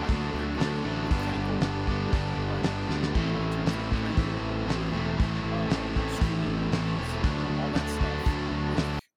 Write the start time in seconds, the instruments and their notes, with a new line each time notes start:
Already playing: tonewheel organ A3 D4 F#4 D5
0.06 fingered electric bass D2, overdriven electric guitar D3 F#3 A3 D4, kick, open hi-hat
0.34 fingered electric bass D2
0.58 fingered electric bass D2, overdriven electric guitar D3 F#3 A3 D4, snare, open hi-hat
0.84 fingered electric bass A1, overdriven electric guitar D3 F#3 A3 D4
1.09 fingered electric bass G1, overdriven electric guitar G2 D3 G3 B3 D4, tonewheel organ B3 D4 G4 D5, kick, open hi-hat
1.35 fingered electric bass G1
1.61 fingered electric bass G1, overdriven electric guitar G2 D3 G3 B3 D4, snare, open hi-hat
1.87 overdriven electric guitar G2 D3 G3 B3 D4, kick
2.12 fingered electric bass G1, overdriven electric guitar G2 D3 G3 B3 D4, kick, open hi-hat
2.37 fingered electric bass G1
2.62 fingered electric bass G1, overdriven electric guitar G2 D3 G3 B3 D4, snare, open hi-hat
2.88 fingered electric bass D2, overdriven electric guitar G2 D3 G3 B3 D4, snare
3.03 snare
3.13 fingered electric bass A1, overdriven electric guitar A2 E3 A3 C4 E4, tonewheel organ C4 E4 A4 E5, kick, crash
3.39 fingered electric bass A1
3.65 fingered electric bass A1, overdriven electric guitar A2 E3 A3 C4 E4, snare, open hi-hat
3.92 overdriven electric guitar A2 E3 A3 C4 E4, kick
4.15 fingered electric bass A1, overdriven electric guitar A2 E3 A3 C4 E4, kick, open hi-hat
4.41 fingered electric bass A1
4.67 fingered electric bass A1, overdriven electric guitar A2 E3 A3 C4 E4, snare, open hi-hat
4.92 fingered electric bass E1, overdriven electric guitar A2 E3 A3 C4 E4
5.18 fingered electric bass A1, overdriven electric guitar A2 E3 A3 C4 E4, kick, open hi-hat
5.34 snare
5.44 fingered electric bass A1
5.69 fingered electric bass A1, overdriven electric guitar A2 E3 A3 C4 E4, snare, open hi-hat
5.96 overdriven electric guitar A2 E3 A3 C4 E4, kick
6.20 fingered electric bass A1, overdriven electric guitar A2 E3 A3 C4 E4, kick, open hi-hat
6.46 fingered electric bass A1
6.71 fingered electric bass A1, overdriven electric guitar A2 E3 A3 C4 E4, snare, open hi-hat
6.97 fingered electric bass E1, overdriven electric guitar A2 E3 A3 C4 E4
7.22 fingered electric bass D2, overdriven electric guitar D3 F#3 A3 D4, tonewheel organ D4 F#4 A4 F#5, kick, open hi-hat
7.38 snare
7.49 fingered electric bass D2
7.74 fingered electric bass D2, overdriven electric guitar D3 F#3 A3 D4, snare, open hi-hat
7.99 overdriven electric guitar D3 F#3 A3 D4, kick
8.25 fingered electric bass D2, overdriven electric guitar D3 F#3 A3 D4, kick, open hi-hat
8.51 fingered electric bass D2
8.76 fingered electric bass D2, overdriven electric guitar D3 F#3 A3 D4, snare, open hi-hat